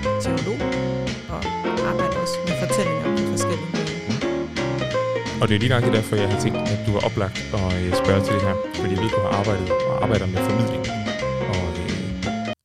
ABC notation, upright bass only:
X:1
M:4/4
L:1/8
Q:"Swing" 1/4=172
K:Abmix
V:1 name="Upright bass" clef=bass
A,,,2 B,,,2 C,,2 E,,2 | F,,2 C,,2 F,,2 C,2 | B,,2 A,,2 G,,2 F,,2 | E,,2 C,,2 B,,,2 F,,,2 |
A,,, z G,,,2 F,,,2 =A,,,2 | B,,,2 D,,2 E,,2 =G,, z | A,, z F,,2 E,,2 D,,2 | C,,2 A,,,2 =A,,,2 (3B,,, _A,,, G,,, |
C,,2 E,,2 G,,2 =A,,2 |]